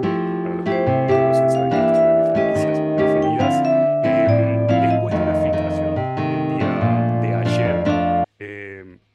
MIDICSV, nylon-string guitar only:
0, 0, Header, 1, 2, 480
1, 0, Start_track
1, 0, Key_signature, -1, "major"
1, 0, Tempo, 423729
1, 27, Time_signature, 4, 2, 24, 8
1, 9344, End_track
2, 0, Start_track
2, 0, Title_t, "Nylon-string guitar"
2, 0, Program_c, 0, 24
2, 26, Note_on_c, 0, 53, 64
2, 29, Note_on_c, 0, 64, 58
2, 30, Note_on_c, 0, 57, 54
2, 35, Note_on_c, 0, 67, 58
2, 708, Note_off_c, 0, 64, 0
2, 709, Note_off_c, 0, 57, 0
2, 712, Note_off_c, 0, 67, 0
2, 738, Note_on_c, 0, 57, 55
2, 744, Note_on_c, 0, 64, 66
2, 749, Note_on_c, 0, 67, 65
2, 962, Note_off_c, 0, 53, 0
2, 975, Note_on_c, 0, 48, 71
2, 1184, Note_off_c, 0, 57, 0
2, 1186, Note_off_c, 0, 64, 0
2, 1189, Note_off_c, 0, 67, 0
2, 1222, Note_on_c, 0, 57, 64
2, 1226, Note_on_c, 0, 64, 56
2, 1236, Note_on_c, 0, 67, 61
2, 1905, Note_off_c, 0, 57, 0
2, 1908, Note_off_c, 0, 64, 0
2, 1910, Note_off_c, 0, 67, 0
2, 1916, Note_off_c, 0, 48, 0
2, 1936, Note_on_c, 0, 52, 70
2, 1941, Note_on_c, 0, 58, 63
2, 1944, Note_on_c, 0, 62, 61
2, 1952, Note_on_c, 0, 67, 66
2, 2624, Note_off_c, 0, 58, 0
2, 2626, Note_off_c, 0, 62, 0
2, 2630, Note_off_c, 0, 67, 0
2, 2662, Note_on_c, 0, 57, 56
2, 2672, Note_on_c, 0, 61, 58
2, 2680, Note_on_c, 0, 67, 66
2, 2877, Note_off_c, 0, 52, 0
2, 2892, Note_on_c, 0, 51, 67
2, 3345, Note_off_c, 0, 57, 0
2, 3350, Note_off_c, 0, 61, 0
2, 3354, Note_off_c, 0, 67, 0
2, 3376, Note_on_c, 0, 57, 58
2, 3383, Note_on_c, 0, 61, 64
2, 3390, Note_on_c, 0, 67, 61
2, 3689, Note_off_c, 0, 57, 0
2, 3693, Note_off_c, 0, 61, 0
2, 3697, Note_off_c, 0, 67, 0
2, 3834, Note_off_c, 0, 51, 0
2, 3842, Note_on_c, 0, 50, 70
2, 3849, Note_on_c, 0, 53, 53
2, 3851, Note_on_c, 0, 60, 59
2, 3852, Note_on_c, 0, 64, 62
2, 4333, Note_off_c, 0, 53, 0
2, 4333, Note_off_c, 0, 60, 0
2, 4335, Note_off_c, 0, 64, 0
2, 4574, Note_on_c, 0, 53, 53
2, 4582, Note_on_c, 0, 60, 57
2, 4590, Note_on_c, 0, 64, 64
2, 4790, Note_off_c, 0, 50, 0
2, 4820, Note_on_c, 0, 45, 65
2, 5261, Note_off_c, 0, 53, 0
2, 5266, Note_off_c, 0, 60, 0
2, 5267, Note_off_c, 0, 64, 0
2, 5306, Note_on_c, 0, 53, 61
2, 5312, Note_on_c, 0, 60, 56
2, 5317, Note_on_c, 0, 64, 58
2, 5614, Note_off_c, 0, 53, 0
2, 5618, Note_off_c, 0, 60, 0
2, 5619, Note_off_c, 0, 64, 0
2, 5758, Note_off_c, 0, 45, 0
2, 5791, Note_on_c, 0, 41, 71
2, 5792, Note_on_c, 0, 51, 60
2, 5798, Note_on_c, 0, 57, 51
2, 6229, Note_off_c, 0, 51, 0
2, 6233, Note_off_c, 0, 57, 0
2, 6264, Note_on_c, 0, 51, 54
2, 6270, Note_on_c, 0, 57, 54
2, 6724, Note_off_c, 0, 41, 0
2, 6741, Note_off_c, 0, 51, 0
2, 6743, Note_off_c, 0, 57, 0
2, 6754, Note_on_c, 0, 48, 71
2, 6988, Note_on_c, 0, 51, 62
2, 6995, Note_on_c, 0, 57, 59
2, 7428, Note_off_c, 0, 51, 0
2, 7430, Note_off_c, 0, 57, 0
2, 7474, Note_on_c, 0, 53, 58
2, 7478, Note_on_c, 0, 57, 53
2, 7486, Note_on_c, 0, 62, 69
2, 7685, Note_off_c, 0, 48, 0
2, 7713, Note_on_c, 0, 46, 70
2, 8390, Note_off_c, 0, 53, 0
2, 8393, Note_off_c, 0, 57, 0
2, 8395, Note_off_c, 0, 62, 0
2, 8437, Note_on_c, 0, 53, 61
2, 8444, Note_on_c, 0, 57, 55
2, 8448, Note_on_c, 0, 62, 73
2, 8644, Note_off_c, 0, 46, 0
2, 8665, Note_on_c, 0, 41, 72
2, 8873, Note_off_c, 0, 53, 0
2, 8874, Note_off_c, 0, 57, 0
2, 8875, Note_off_c, 0, 62, 0
2, 8894, Note_on_c, 0, 53, 61
2, 8899, Note_on_c, 0, 57, 62
2, 8906, Note_on_c, 0, 62, 74
2, 9344, Note_off_c, 0, 41, 0
2, 9344, Note_off_c, 0, 53, 0
2, 9344, Note_off_c, 0, 57, 0
2, 9344, Note_off_c, 0, 62, 0
2, 9344, End_track
0, 0, End_of_file